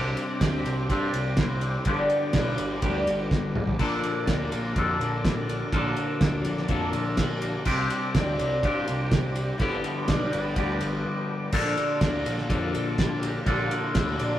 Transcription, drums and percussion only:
0.17 ride medium
0.41 kick loud
0.41 snare loud
0.41 ride loud
0.66 ride medium
0.90 kick loud
0.90 ride medium
1.14 ride medium
1.37 kick loud
1.37 snare loud
1.37 ride medium
1.61 ride medium
1.85 kick loud
1.85 ride medium
2.10 ride medium
2.33 kick loud
2.33 snare loud
2.33 ride loud
2.58 ride medium
2.82 kick loud
2.82 ride medium
3.07 ride medium
3.31 kick loud
3.31 snare medium
3.55 mid tom medium
3.67 floor tom loud
3.79 kick loud
3.79 crash loud
4.03 ride medium
4.27 kick loud
4.27 snare loud
4.27 ride loud
4.52 ride medium
4.76 kick loud
4.76 ride medium
5.01 ride medium
5.25 kick loud
5.25 snare loud
5.25 ride medium
5.49 ride medium
5.72 kick loud
5.72 ride medium
5.96 ride medium
6.21 kick loud
6.21 snare loud
6.21 ride loud
6.45 ride medium
6.57 snare soft
6.68 kick loud
6.68 ride medium
6.93 ride medium
7.17 kick loud
7.17 snare loud
7.17 ride loud
7.42 ride medium
7.65 kick loud
7.65 crash loud
7.90 ride medium
8.15 kick loud
8.15 snare loud
8.15 ride loud
8.39 ride medium
8.63 kick loud
8.63 ride medium
8.88 ride medium
9.12 kick loud
9.12 snare loud
9.12 ride medium
9.36 ride medium
9.59 kick loud
9.59 ride medium
9.84 ride medium
10.08 kick loud
10.08 snare loud
10.08 ride loud
10.33 ride medium
10.56 kick medium
10.56 ride medium
10.81 ride medium
11.52 kick loud
11.52 crash loud
11.77 ride medium
12.01 kick loud
12.01 snare loud
12.01 ride loud
12.26 ride medium
12.38 snare soft
12.50 kick loud
12.50 ride medium
12.75 ride medium
12.98 kick loud
12.98 snare loud
12.98 ride medium
13.23 ride medium
13.46 kick loud
13.46 ride medium
13.71 ride medium
13.95 kick loud
13.95 snare loud
13.95 ride loud
14.19 ride medium

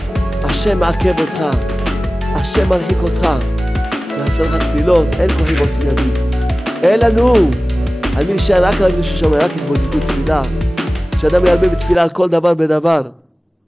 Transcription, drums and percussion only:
0.15 kick loud
0.15 closed hi-hat medium
0.15 ride loud
0.32 cross-stick soft
0.32 closed hi-hat medium
0.32 ride medium
0.42 ride soft
0.50 snare loud
0.50 closed hi-hat medium
0.50 ride medium
0.67 cross-stick soft
0.67 snare soft
0.67 closed hi-hat medium
0.67 ride medium
0.84 closed hi-hat medium
0.84 ride medium
0.93 ride soft
1.01 kick loud
1.01 snare soft
1.01 closed hi-hat medium
1.01 ride medium
1.10 snare soft
1.18 snare loud
1.18 closed hi-hat medium
1.18 ride medium
1.27 cross-stick soft
1.27 snare medium
1.35 snare soft
1.35 open hi-hat medium
1.35 ride medium
1.44 ride soft
1.52 kick loud
1.52 closed hi-hat medium
1.52 ride loud
1.62 ride soft
1.70 cross-stick soft
1.70 snare soft
1.70 closed hi-hat loud
1.70 ride medium
1.79 snare soft
1.86 snare loud
1.86 closed hi-hat medium
1.86 ride medium
2.04 kick medium
2.04 cross-stick soft
2.04 closed hi-hat medium
2.04 ride medium
2.21 closed hi-hat medium
2.21 ride medium
2.38 kick medium
2.38 closed hi-hat medium
2.38 ride medium
2.55 snare loud
2.55 closed hi-hat medium
2.55 ride medium
2.64 kick loud
2.64 snare medium
2.72 snare medium
2.72 open hi-hat medium
2.72 ride medium
2.89 kick loud
2.89 closed hi-hat medium
2.89 ride medium
3.07 cross-stick soft
3.07 closed hi-hat loud
3.07 ride medium
3.16 ride soft
3.24 snare loud
3.24 closed hi-hat medium
3.24 ride medium
3.41 cross-stick soft
3.41 snare soft
3.41 closed hi-hat loud
3.41 ride medium
3.58 closed hi-hat medium
3.58 ride medium
3.67 ride soft
3.75 kick loud
3.75 snare soft
3.75 closed hi-hat loud
3.75 ride medium
3.84 snare soft
3.92 snare loud
3.92 closed hi-hat medium
3.92 ride medium
4.01 cross-stick soft
4.01 snare medium
4.09 snare medium
4.09 open hi-hat medium
4.09 ride medium
4.19 ride soft
4.27 kick loud
4.27 closed hi-hat medium
4.27 ride loud
4.36 ride soft
4.44 cross-stick soft
4.44 snare soft
4.44 closed hi-hat loud
4.44 ride medium
4.53 snare soft
4.61 snare loud
4.61 closed hi-hat medium
4.61 ride medium
4.78 kick medium
4.78 cross-stick soft
4.78 closed hi-hat loud
4.78 ride medium
4.95 closed hi-hat medium
4.95 ride medium
5.12 kick medium
5.12 snare loud
5.12 closed hi-hat loud
5.12 ride medium
5.29 snare loud
5.29 closed hi-hat medium
5.29 ride medium
5.38 kick loud
5.38 snare loud
5.38 ride medium
5.47 snare medium
5.47 clap medium
5.47 open hi-hat medium
5.47 ride medium
5.56 clap loud
5.64 kick loud
5.64 closed hi-hat medium
5.64 ride medium
5.81 cross-stick soft
5.81 closed hi-hat loud
5.81 ride medium
5.90 ride soft
5.98 snare loud
5.98 closed hi-hat medium
5.98 ride medium
6.15 cross-stick soft
6.15 snare soft
6.15 closed hi-hat loud
6.15 ride medium
6.32 closed hi-hat medium
6.32 ride medium
6.41 ride soft
6.49 kick loud
6.49 snare soft
6.49 closed hi-hat loud
6.49 ride medium
6.58 snare soft
6.67 snare loud
6.67 closed hi-hat medium
6.67 ride medium
6.76 cross-stick medium
6.76 snare medium
6.84 snare soft
6.84 open hi-hat medium
6.84 ride medium
6.93 ride soft
7.01 kick loud
7.01 closed hi-hat medium
7.01 ride medium
7.10 ride soft
7.18 cross-stick soft
7.18 snare soft
7.18 closed hi-hat loud
7.18 ride medium
7.27 snare soft
7.35 snare loud
7.35 closed hi-hat medium
7.35 ride medium
7.52 kick medium
7.52 cross-stick soft
7.52 closed hi-hat medium
7.52 ride medium
7.69 closed hi-hat medium
7.69 ride medium
7.87 kick medium
7.87 closed hi-hat loud
7.87 ride medium
8.04 snare loud
8.04 closed hi-hat medium
8.04 ride medium
8.13 kick loud
8.13 snare medium
8.21 snare medium
8.21 open hi-hat medium
8.21 ride medium
8.38 kick loud
8.38 closed hi-hat medium
8.38 ride medium
8.55 cross-stick soft
8.55 closed hi-hat loud
8.55 ride medium
8.64 ride soft
8.72 snare loud
8.72 closed hi-hat medium
8.72 ride medium
8.90 cross-stick soft
8.90 snare soft
8.90 closed hi-hat medium
8.90 ride medium
9.07 closed hi-hat medium
9.07 ride medium
9.16 ride soft
9.24 kick loud
9.24 snare soft
9.24 closed hi-hat loud
9.24 ride medium
9.33 snare soft
9.41 snare loud
9.41 closed hi-hat medium
9.41 ride medium
9.50 cross-stick soft
9.50 snare medium
9.58 snare soft
9.58 open hi-hat medium
9.58 ride medium
9.67 ride soft
9.75 kick loud
9.75 closed hi-hat medium
9.75 ride medium
9.84 ride soft
9.92 cross-stick soft
9.92 snare soft
9.92 closed hi-hat medium
9.92 ride medium
10.01 snare soft
10.09 snare loud
10.09 closed hi-hat medium
10.09 ride medium
10.27 kick medium
10.27 cross-stick soft
10.27 closed hi-hat medium
10.27 ride medium
10.44 closed hi-hat medium
10.44 ride medium
10.61 kick medium
10.61 closed hi-hat medium
10.61 ride medium
10.78 snare loud
10.78 closed hi-hat medium
10.78 ride medium
10.87 kick loud
10.87 snare soft
10.95 snare medium
10.95 open hi-hat medium
10.95 ride medium
11.12 kick loud
11.12 closed hi-hat medium
11.12 ride medium
11.30 cross-stick soft
11.30 closed hi-hat medium
11.30 ride medium
11.39 ride soft
11.47 snare loud
11.47 closed hi-hat medium
11.47 ride medium
11.64 cross-stick soft
11.64 snare soft
11.64 closed hi-hat medium
11.64 ride medium
11.81 closed hi-hat medium
11.81 ride medium
11.90 ride soft

